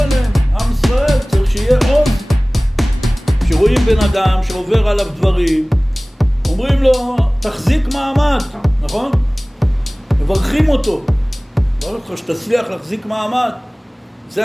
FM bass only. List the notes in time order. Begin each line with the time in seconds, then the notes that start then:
0.00 G1
0.35 G1
0.59 D1
1.08 G1
1.33 D1
1.57 G1
1.71 G1
2.06 F1
2.55 D#1
3.03 D#1
3.41 A#1
3.66 G#1
3.90 C#2
4.01 C#2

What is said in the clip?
עליהם. עם ישראל צריך שיהיה עוז. כשרואים בן אדם שעובר עליו דברים, אומרים לו, תחזיק מעמד, נכון? מברכים אותו. ברור לך שתצליח להחזיק מעמד. זה